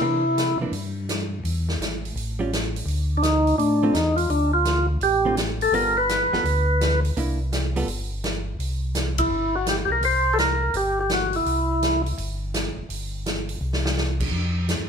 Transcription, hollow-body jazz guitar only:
0, 0, Header, 1, 2, 480
1, 0, Start_track
1, 0, Tempo, 357356
1, 27, Time_signature, 4, 2, 24, 8
1, 19992, End_track
2, 0, Start_track
2, 0, Title_t, "Hollow-body jazz guitar"
2, 0, Program_c, 0, 26
2, 18, Note_on_c, 0, 52, 49
2, 25, Note_on_c, 0, 58, 58
2, 36, Note_on_c, 0, 62, 59
2, 303, Note_off_c, 0, 52, 0
2, 307, Note_off_c, 0, 58, 0
2, 312, Note_off_c, 0, 62, 0
2, 822, Note_on_c, 0, 52, 46
2, 832, Note_on_c, 0, 58, 50
2, 845, Note_on_c, 0, 62, 56
2, 969, Note_off_c, 0, 52, 0
2, 974, Note_off_c, 0, 58, 0
2, 981, Note_off_c, 0, 62, 0
2, 3212, Note_on_c, 0, 55, 55
2, 3227, Note_on_c, 0, 65, 61
2, 3231, Note_on_c, 0, 61, 57
2, 3361, Note_off_c, 0, 55, 0
2, 3369, Note_off_c, 0, 65, 0
2, 3370, Note_off_c, 0, 61, 0
2, 5140, Note_on_c, 0, 50, 58
2, 5148, Note_on_c, 0, 60, 70
2, 5149, Note_on_c, 0, 57, 67
2, 5154, Note_on_c, 0, 65, 62
2, 5284, Note_off_c, 0, 50, 0
2, 5288, Note_off_c, 0, 57, 0
2, 5288, Note_off_c, 0, 60, 0
2, 5291, Note_off_c, 0, 65, 0
2, 7053, Note_on_c, 0, 50, 60
2, 7062, Note_on_c, 0, 57, 58
2, 7063, Note_on_c, 0, 60, 60
2, 7075, Note_on_c, 0, 65, 64
2, 7201, Note_off_c, 0, 50, 0
2, 7205, Note_off_c, 0, 57, 0
2, 7206, Note_off_c, 0, 60, 0
2, 7212, Note_off_c, 0, 65, 0
2, 7698, Note_on_c, 0, 55, 67
2, 7708, Note_on_c, 0, 59, 62
2, 7711, Note_on_c, 0, 65, 67
2, 7711, Note_on_c, 0, 69, 64
2, 7979, Note_off_c, 0, 55, 0
2, 7984, Note_off_c, 0, 59, 0
2, 7985, Note_off_c, 0, 65, 0
2, 7985, Note_off_c, 0, 69, 0
2, 8503, Note_on_c, 0, 55, 52
2, 8508, Note_on_c, 0, 59, 57
2, 8512, Note_on_c, 0, 65, 56
2, 8520, Note_on_c, 0, 69, 58
2, 8646, Note_off_c, 0, 55, 0
2, 8649, Note_off_c, 0, 59, 0
2, 8651, Note_off_c, 0, 65, 0
2, 8655, Note_off_c, 0, 69, 0
2, 9628, Note_on_c, 0, 58, 56
2, 9640, Note_on_c, 0, 62, 49
2, 9645, Note_on_c, 0, 64, 62
2, 9906, Note_off_c, 0, 58, 0
2, 9911, Note_off_c, 0, 62, 0
2, 9914, Note_off_c, 0, 64, 0
2, 10425, Note_on_c, 0, 55, 59
2, 10432, Note_on_c, 0, 59, 55
2, 10437, Note_on_c, 0, 65, 61
2, 10441, Note_on_c, 0, 69, 55
2, 10569, Note_off_c, 0, 55, 0
2, 10572, Note_off_c, 0, 59, 0
2, 10575, Note_off_c, 0, 65, 0
2, 10577, Note_off_c, 0, 69, 0
2, 19992, End_track
0, 0, End_of_file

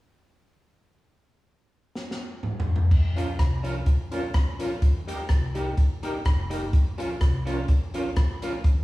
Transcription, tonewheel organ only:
0, 0, Header, 1, 2, 480
1, 0, Start_track
1, 0, Tempo, 478469
1, 993, Time_signature, 4, 2, 24, 8
1, 8863, End_track
2, 0, Start_track
2, 0, Title_t, "Tonewheel organ"
2, 0, Program_c, 0, 16
2, 3167, Note_on_c, 0, 61, 83
2, 3172, Note_on_c, 0, 65, 83
2, 3179, Note_on_c, 0, 70, 91
2, 3277, Note_off_c, 0, 61, 0
2, 3279, Note_off_c, 0, 65, 0
2, 3283, Note_off_c, 0, 70, 0
2, 3642, Note_on_c, 0, 61, 85
2, 3648, Note_on_c, 0, 65, 82
2, 3653, Note_on_c, 0, 70, 90
2, 3755, Note_off_c, 0, 61, 0
2, 3758, Note_off_c, 0, 65, 0
2, 3760, Note_off_c, 0, 70, 0
2, 4125, Note_on_c, 0, 61, 87
2, 4129, Note_on_c, 0, 65, 83
2, 4135, Note_on_c, 0, 70, 99
2, 4236, Note_off_c, 0, 61, 0
2, 4238, Note_off_c, 0, 65, 0
2, 4241, Note_off_c, 0, 70, 0
2, 4603, Note_on_c, 0, 61, 89
2, 4613, Note_on_c, 0, 65, 80
2, 4620, Note_on_c, 0, 70, 101
2, 4715, Note_off_c, 0, 61, 0
2, 4720, Note_off_c, 0, 65, 0
2, 4723, Note_off_c, 0, 70, 0
2, 5089, Note_on_c, 0, 63, 82
2, 5091, Note_on_c, 0, 67, 77
2, 5097, Note_on_c, 0, 70, 92
2, 5198, Note_off_c, 0, 63, 0
2, 5199, Note_off_c, 0, 67, 0
2, 5202, Note_off_c, 0, 70, 0
2, 5564, Note_on_c, 0, 63, 82
2, 5568, Note_on_c, 0, 67, 81
2, 5577, Note_on_c, 0, 70, 97
2, 5675, Note_off_c, 0, 63, 0
2, 5677, Note_off_c, 0, 67, 0
2, 5682, Note_off_c, 0, 70, 0
2, 6046, Note_on_c, 0, 63, 91
2, 6054, Note_on_c, 0, 67, 78
2, 6061, Note_on_c, 0, 70, 101
2, 6156, Note_off_c, 0, 63, 0
2, 6160, Note_off_c, 0, 67, 0
2, 6163, Note_off_c, 0, 70, 0
2, 6515, Note_on_c, 0, 63, 91
2, 6523, Note_on_c, 0, 67, 81
2, 6527, Note_on_c, 0, 70, 107
2, 6630, Note_off_c, 0, 63, 0
2, 6634, Note_off_c, 0, 67, 0
2, 6636, Note_off_c, 0, 70, 0
2, 7002, Note_on_c, 0, 61, 90
2, 7007, Note_on_c, 0, 65, 77
2, 7012, Note_on_c, 0, 70, 95
2, 7113, Note_off_c, 0, 61, 0
2, 7116, Note_off_c, 0, 65, 0
2, 7118, Note_off_c, 0, 70, 0
2, 7484, Note_on_c, 0, 61, 94
2, 7493, Note_on_c, 0, 65, 83
2, 7497, Note_on_c, 0, 70, 93
2, 7594, Note_off_c, 0, 61, 0
2, 7598, Note_off_c, 0, 65, 0
2, 7600, Note_off_c, 0, 70, 0
2, 7966, Note_on_c, 0, 61, 93
2, 7971, Note_on_c, 0, 65, 84
2, 7980, Note_on_c, 0, 70, 96
2, 8074, Note_off_c, 0, 61, 0
2, 8076, Note_off_c, 0, 65, 0
2, 8081, Note_off_c, 0, 70, 0
2, 8449, Note_on_c, 0, 61, 89
2, 8456, Note_on_c, 0, 65, 86
2, 8461, Note_on_c, 0, 70, 100
2, 8555, Note_off_c, 0, 61, 0
2, 8558, Note_off_c, 0, 65, 0
2, 8561, Note_off_c, 0, 70, 0
2, 8863, End_track
0, 0, End_of_file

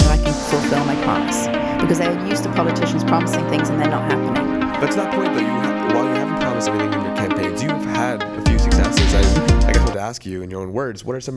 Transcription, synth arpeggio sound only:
0, 0, Header, 1, 2, 480
1, 0, Start_track
1, 0, Tempo, 512821
1, 239, Time_signature, 4, 2, 24, 8
1, 9301, End_track
2, 0, Start_track
2, 0, Title_t, "Synth arpeggio sound"
2, 0, Program_c, 0, 84
2, 238, Note_on_c, 0, 62, 95
2, 451, Note_off_c, 0, 62, 0
2, 479, Note_on_c, 0, 60, 83
2, 585, Note_off_c, 0, 60, 0
2, 599, Note_on_c, 0, 62, 75
2, 705, Note_off_c, 0, 62, 0
2, 718, Note_on_c, 0, 62, 83
2, 931, Note_off_c, 0, 62, 0
2, 959, Note_on_c, 0, 60, 79
2, 1065, Note_off_c, 0, 60, 0
2, 1079, Note_on_c, 0, 62, 76
2, 1185, Note_off_c, 0, 62, 0
2, 1200, Note_on_c, 0, 65, 90
2, 1412, Note_off_c, 0, 65, 0
2, 1440, Note_on_c, 0, 63, 84
2, 1652, Note_off_c, 0, 63, 0
2, 1679, Note_on_c, 0, 65, 82
2, 1891, Note_off_c, 0, 65, 0
2, 1919, Note_on_c, 0, 68, 81
2, 2131, Note_off_c, 0, 68, 0
2, 2159, Note_on_c, 0, 62, 94
2, 2372, Note_off_c, 0, 62, 0
2, 2399, Note_on_c, 0, 60, 82
2, 2505, Note_off_c, 0, 60, 0
2, 2519, Note_on_c, 0, 62, 74
2, 2625, Note_off_c, 0, 62, 0
2, 2640, Note_on_c, 0, 62, 83
2, 2852, Note_off_c, 0, 62, 0
2, 2880, Note_on_c, 0, 60, 82
2, 2986, Note_off_c, 0, 60, 0
2, 3000, Note_on_c, 0, 62, 74
2, 3106, Note_off_c, 0, 62, 0
2, 3120, Note_on_c, 0, 63, 85
2, 3332, Note_off_c, 0, 63, 0
2, 3360, Note_on_c, 0, 62, 81
2, 3572, Note_off_c, 0, 62, 0
2, 3598, Note_on_c, 0, 63, 84
2, 3811, Note_off_c, 0, 63, 0
2, 3838, Note_on_c, 0, 67, 80
2, 4051, Note_off_c, 0, 67, 0
2, 4078, Note_on_c, 0, 62, 92
2, 4291, Note_off_c, 0, 62, 0
2, 4319, Note_on_c, 0, 60, 81
2, 4425, Note_off_c, 0, 60, 0
2, 4438, Note_on_c, 0, 62, 76
2, 4545, Note_off_c, 0, 62, 0
2, 4558, Note_on_c, 0, 62, 86
2, 4771, Note_off_c, 0, 62, 0
2, 4798, Note_on_c, 0, 60, 78
2, 4905, Note_off_c, 0, 60, 0
2, 4918, Note_on_c, 0, 62, 79
2, 5025, Note_off_c, 0, 62, 0
2, 5038, Note_on_c, 0, 63, 88
2, 5251, Note_off_c, 0, 63, 0
2, 5278, Note_on_c, 0, 62, 80
2, 5491, Note_off_c, 0, 62, 0
2, 5518, Note_on_c, 0, 63, 82
2, 5731, Note_off_c, 0, 63, 0
2, 5758, Note_on_c, 0, 68, 81
2, 5971, Note_off_c, 0, 68, 0
2, 5998, Note_on_c, 0, 62, 95
2, 6211, Note_off_c, 0, 62, 0
2, 6238, Note_on_c, 0, 60, 84
2, 6345, Note_off_c, 0, 60, 0
2, 6358, Note_on_c, 0, 62, 78
2, 6465, Note_off_c, 0, 62, 0
2, 6479, Note_on_c, 0, 62, 83
2, 6691, Note_off_c, 0, 62, 0
2, 6718, Note_on_c, 0, 60, 79
2, 6825, Note_off_c, 0, 60, 0
2, 6838, Note_on_c, 0, 62, 76
2, 6944, Note_off_c, 0, 62, 0
2, 6957, Note_on_c, 0, 63, 90
2, 7171, Note_off_c, 0, 63, 0
2, 7197, Note_on_c, 0, 62, 81
2, 7411, Note_off_c, 0, 62, 0
2, 7438, Note_on_c, 0, 63, 82
2, 7651, Note_off_c, 0, 63, 0
2, 7679, Note_on_c, 0, 68, 80
2, 7891, Note_off_c, 0, 68, 0
2, 7918, Note_on_c, 0, 62, 95
2, 8131, Note_off_c, 0, 62, 0
2, 8159, Note_on_c, 0, 60, 79
2, 8265, Note_off_c, 0, 60, 0
2, 8278, Note_on_c, 0, 62, 78
2, 8385, Note_off_c, 0, 62, 0
2, 8399, Note_on_c, 0, 62, 87
2, 8611, Note_off_c, 0, 62, 0
2, 8639, Note_on_c, 0, 60, 76
2, 8746, Note_off_c, 0, 60, 0
2, 8759, Note_on_c, 0, 62, 76
2, 8866, Note_off_c, 0, 62, 0
2, 8880, Note_on_c, 0, 65, 89
2, 9092, Note_off_c, 0, 65, 0
2, 9119, Note_on_c, 0, 63, 81
2, 9301, Note_off_c, 0, 63, 0
2, 9301, End_track
0, 0, End_of_file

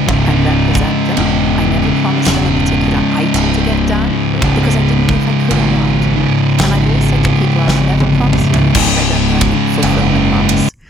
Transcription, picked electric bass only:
0, 0, Header, 1, 2, 480
1, 0, Start_track
1, 0, Key_signature, 4, "minor"
1, 0, Tempo, 1083032
1, 39, Time_signature, 4, 2, 24, 8
1, 4737, End_track
2, 0, Start_track
2, 0, Title_t, "Picked electric bass"
2, 0, Program_c, 0, 34
2, 38, Note_on_c, 0, 25, 95
2, 363, Note_off_c, 0, 25, 0
2, 521, Note_on_c, 0, 28, 98
2, 845, Note_off_c, 0, 28, 0
2, 1004, Note_on_c, 0, 28, 96
2, 1328, Note_off_c, 0, 28, 0
2, 1481, Note_on_c, 0, 25, 90
2, 1805, Note_off_c, 0, 25, 0
2, 1959, Note_on_c, 0, 25, 87
2, 2284, Note_off_c, 0, 25, 0
2, 2442, Note_on_c, 0, 32, 93
2, 2766, Note_off_c, 0, 32, 0
2, 2921, Note_on_c, 0, 32, 93
2, 3245, Note_off_c, 0, 32, 0
2, 3400, Note_on_c, 0, 32, 81
2, 3724, Note_off_c, 0, 32, 0
2, 3880, Note_on_c, 0, 25, 99
2, 4216, Note_off_c, 0, 25, 0
2, 4358, Note_on_c, 0, 30, 106
2, 4695, Note_off_c, 0, 30, 0
2, 4737, End_track
0, 0, End_of_file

